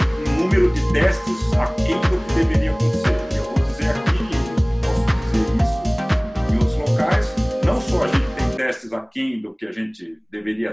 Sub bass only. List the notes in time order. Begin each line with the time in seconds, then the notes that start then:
0.26 A#1
0.51 A#1
1.41 A#1
1.53 A#1
1.78 A#1
2.29 A#1
2.54 A#1
2.80 A#2
3.31 G#1
3.56 A#1
3.81 A#1
4.32 A#1
4.58 A#1
4.83 A#1
5.47 A#1
5.59 A#1
5.85 A#1
6.36 A#1
6.61 A#1
6.87 A#2
7.38 A#1
7.63 A#1
7.88 A#1
8.39 A#1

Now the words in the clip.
um número de testes aquém do que deveria acontecer. E eu vou dizer aqui, posso dizer isso em outros locais, não só a gente tem testes aquém do que a gente deveria